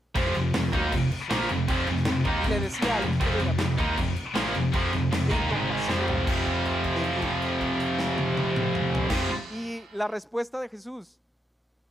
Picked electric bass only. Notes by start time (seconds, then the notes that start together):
0.16 F1
0.35 F1
0.54 F1
0.73 D#2
0.92 F1
1.30 A#1
1.50 F1
1.69 F1
1.88 F1
2.08 F1
2.26 D#2
2.44 F1
2.83 A#1
3.02 F1
3.21 F1
3.41 F1
3.60 F1
3.78 D#2
3.97 F1
4.36 A#1
4.55 F1
4.74 F1
4.93 F1
5.12 F1
5.31 D#2
5.50 G#1
5.89 F1
6.28 F1
9.10 F1